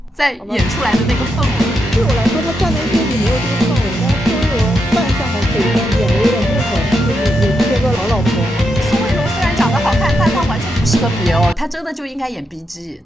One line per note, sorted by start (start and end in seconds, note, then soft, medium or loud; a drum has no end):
0.59 0.90 D1 loud
0.59 0.92 D2 medium
0.59 0.93 A2 medium
0.59 0.93 D3 loud
0.59 kick loud
0.59 open hi-hat medium
0.76 open hi-hat medium
0.93 1.08 D1 medium
0.93 1.06 D2 medium
0.93 1.07 A2 medium
0.93 snare loud
0.93 open hi-hat medium
1.09 1.25 F1 loud
1.09 1.25 F2 loud
1.09 1.26 C3 medium
1.09 1.26 F3 loud
1.09 kick loud
1.09 open hi-hat medium
1.25 1.42 D1 medium
1.25 1.39 D2 medium
1.25 1.39 A2 medium
1.25 open hi-hat medium
1.42 1.58 D1 medium
1.42 1.59 D2 medium
1.42 1.59 A2 medium
1.42 1.59 D3 medium
1.42 kick loud
1.42 open hi-hat medium
1.59 1.75 F1 medium
1.59 1.75 F2 medium
1.59 1.76 C3 medium
1.59 1.76 F3 loud
1.59 snare loud
1.59 open hi-hat medium
1.76 1.92 G1 medium
1.76 1.92 G2 medium
1.76 1.92 D3 medium
1.76 1.93 G3 medium
1.76 kick loud
1.76 open hi-hat medium
1.93 2.08 D1 medium
1.93 2.06 D2 medium
1.93 2.06 A2 medium
1.93 kick loud
1.93 open hi-hat medium
2.10 2.25 A1 medium
2.10 2.26 A2 medium
2.10 2.26 E3 loud
2.10 2.26 A3 loud
2.10 kick loud
2.10 open hi-hat medium
2.25 2.57 F1 loud
2.25 2.59 F2 medium
2.25 2.59 C3 loud
2.25 2.60 F3 loud
2.25 snare loud
2.25 open hi-hat medium
2.43 open hi-hat medium
2.60 2.75 D1 medium
2.60 2.73 D2 medium
2.60 2.73 A2 medium
2.60 kick medium
2.60 open hi-hat medium
2.69 snare soft
2.76 3.07 C2 medium
2.76 3.09 C3 medium
2.76 3.09 G3 medium
2.76 3.09 C4 medium
2.76 open hi-hat medium
2.85 snare soft
2.94 snare loud
2.94 open hi-hat medium
3.10 3.25 D1 medium
3.10 3.23 D2 medium
3.10 3.23 A2 medium
3.10 crash loud
3.26 3.57 A#1 loud
3.26 3.58 A#2 medium
3.26 3.59 F3 loud
3.26 3.60 A#3 loud
3.26 kick loud
3.43 open hi-hat medium
3.60 3.75 A#1 medium
3.60 3.73 A#2 medium
3.60 3.73 F3 medium
3.60 snare loud
3.60 open hi-hat medium
3.76 3.92 C2 medium
3.76 3.93 C3 medium
3.76 3.93 G3 loud
3.76 3.93 C4 loud
3.76 kick loud
3.76 open hi-hat medium
3.93 4.08 A#1 medium
3.93 4.07 A#2 medium
3.93 4.07 F3 medium
3.93 open hi-hat medium
4.09 4.25 A#1 medium
4.09 4.26 A#2 medium
4.09 4.26 F3 medium
4.09 4.26 A#3 loud
4.09 kick loud
4.09 open hi-hat medium
4.26 4.42 C2 loud
4.26 4.42 C3 medium
4.26 4.43 G3 loud
4.26 4.43 C4 loud
4.26 snare loud
4.26 open hi-hat medium
4.42 4.58 D#2 medium
4.42 4.59 D#3 medium
4.42 4.59 A#3 loud
4.42 4.59 D#4 loud
4.42 kick loud
4.42 open hi-hat medium
4.59 4.75 A#1 medium
4.59 4.72 A#2 medium
4.59 4.73 F3 medium
4.59 kick loud
4.59 open hi-hat medium
4.75 4.91 F2 loud
4.75 4.92 F3 loud
4.75 4.92 C4 loud
4.75 4.92 F4 loud
4.75 kick medium
4.75 open hi-hat medium
4.92 5.08 C2 medium
4.92 5.09 C3 loud
4.92 5.09 G3 medium
4.92 5.09 C4 loud
4.92 snare loud
4.92 open hi-hat medium
5.09 5.40 F2 medium
5.09 5.42 F3 medium
5.09 5.42 C4 loud
5.09 5.42 F4 loud
5.09 kick loud
5.09 open hi-hat medium
5.26 open hi-hat medium
5.42 5.58 D#2 medium
5.42 5.59 D#3 medium
5.42 5.59 A#3 loud
5.42 5.59 D#4 medium
5.42 kick loud
5.42 open hi-hat medium
5.50 snare soft
5.59 5.75 A#1 loud
5.59 5.75 A#2 loud
5.59 5.75 F3 loud
5.59 5.76 A#3 loud
5.59 5.93 A#4 medium
5.59 snare medium
5.75 5.91 G1 medium
5.75 5.92 G2 medium
5.75 5.92 D3 medium
5.75 5.92 G3 loud
5.75 snare medium
5.91 6.08 D1 medium
5.91 6.06 D2 medium
5.91 6.06 A2 medium
5.91 6.17 C5 loud
5.91 kick loud
5.91 open hi-hat medium
6.08 6.24 D1 medium
6.08 6.25 D2 loud
6.08 6.25 A2 medium
6.08 6.26 D3 loud
6.08 kick medium
6.19 6.44 C5 medium
6.24 6.41 G1 medium
6.24 6.42 G2 medium
6.24 6.42 D3 medium
6.24 6.43 G3 medium
6.24 snare loud
6.24 open hi-hat medium
6.42 6.58 D1 medium
6.42 6.56 D2 medium
6.42 6.56 A2 medium
6.42 6.60 D5 medium
6.42 kick medium
6.59 6.74 F1 medium
6.59 6.76 F2 medium
6.59 6.76 C3 medium
6.59 6.76 F3 medium
6.59 6.75 F5 loud
6.59 open hi-hat medium
6.75 6.91 D2 medium
6.75 6.92 D3 medium
6.75 6.93 A3 medium
6.75 6.93 D4 medium
6.75 6.93 D#5 medium
6.75 kick medium
6.92 7.08 D1 medium
6.92 7.06 D2 medium
6.92 7.06 A2 medium
6.92 7.09 F5 medium
6.92 snare loud
6.92 open hi-hat medium
7.09 7.25 C2 medium
7.09 7.26 C3 medium
7.09 7.26 G3 loud
7.09 7.26 C4 medium
7.09 7.72 D5 medium
7.25 7.41 D1 medium
7.25 7.40 D2 medium
7.25 7.40 A2 medium
7.25 kick loud
7.25 open hi-hat medium
7.42 7.58 D1 medium
7.42 7.56 D2 medium
7.42 7.56 A2 medium
7.42 kick medium
7.59 7.75 C2 medium
7.59 7.75 C3 medium
7.59 7.76 G3 loud
7.59 7.76 C4 loud
7.59 snare loud
7.59 open hi-hat medium
7.76 7.91 D1 medium
7.76 7.89 D2 medium
7.76 7.90 A2 medium
7.76 kick loud
7.92 8.08 F1 loud
7.92 8.08 F2 medium
7.92 8.09 C3 medium
7.92 8.09 F3 medium
7.92 open hi-hat medium
8.09 8.25 D1 medium
8.09 8.22 D2 medium
8.09 8.23 A2 medium
8.09 kick medium
8.25 8.41 D1 medium
8.25 8.39 D2 medium
8.25 8.39 A2 medium
8.25 8.57 A#4 medium
8.25 snare loud
8.25 open hi-hat soft
8.41 8.58 A1 medium
8.41 8.58 A2 medium
8.41 8.59 E3 loud
8.41 8.59 A3 medium
8.58 8.75 D1 medium
8.58 8.73 D2 medium
8.58 8.73 A2 medium
8.58 8.82 C5 medium
8.58 kick loud
8.58 open hi-hat medium
8.76 8.92 D1 loud
8.76 8.92 D2 loud
8.76 8.92 A2 loud
8.76 8.92 D3 loud
8.76 kick medium
8.83 9.10 C5 loud
8.92 9.08 G1 medium
8.92 9.09 G2 medium
8.92 9.09 D3 medium
8.92 9.09 G3 loud
8.92 snare loud
8.92 open hi-hat medium
9.09 9.25 D1 medium
9.09 9.23 D2 medium
9.09 9.23 A2 medium
9.09 9.26 D5 loud
9.09 kick medium
9.26 9.42 F1 loud
9.26 9.42 F2 loud
9.26 9.42 C3 medium
9.26 9.43 F3 medium
9.26 9.43 F5 loud
9.26 open hi-hat medium
9.42 9.58 D2 medium
9.42 9.59 D3 medium
9.42 9.59 A3 medium
9.42 9.59 D4 loud
9.42 9.58 D#5 medium
9.42 kick medium
9.58 9.75 D1 medium
9.58 9.73 D2 medium
9.58 9.74 A2 medium
9.58 9.76 F5 medium
9.58 snare loud
9.58 open hi-hat medium
9.76 9.92 C2 medium
9.76 9.92 C3 medium
9.76 9.93 G3 medium
9.76 9.93 C4 loud
9.76 10.39 D5 medium
9.92 10.08 D1 medium
9.92 10.07 D2 medium
9.92 10.07 A2 medium
9.92 kick loud
9.92 open hi-hat medium
10.09 10.25 D1 medium
10.09 10.23 D2 medium
10.09 10.24 A2 medium
10.09 kick medium
10.26 10.42 C2 medium
10.26 10.42 C3 medium
10.26 10.43 G3 loud
10.26 10.43 C4 loud
10.26 snare loud
10.26 open hi-hat medium
10.42 10.58 D1 medium
10.42 10.56 D2 medium
10.42 10.57 A2 medium
10.42 kick medium
10.59 10.75 F1 medium
10.59 10.75 F2 medium
10.59 10.75 C3 medium
10.59 10.76 F3 loud
10.59 open hi-hat soft
10.76 10.92 D1 medium
10.76 10.89 D2 medium
10.76 10.90 A2 medium
10.76 kick medium
10.92 11.09 D1 medium
10.92 11.06 D2 medium
10.92 11.06 A2 medium
10.92 snare loud
10.92 open hi-hat medium
11.10 11.26 A1 medium
11.10 11.26 A2 medium
11.10 11.26 E3 medium
11.10 11.26 A3 medium
11.26 11.42 D1 medium
11.26 11.40 D2 medium
11.26 11.40 A2 medium
11.26 11.53 A5 loud
11.26 kick loud
11.26 open hi-hat soft
11.43 11.53 D1 medium
11.43 11.53 D2 medium
11.43 11.53 A2 medium
11.43 11.53 D3 loud
11.43 kick medium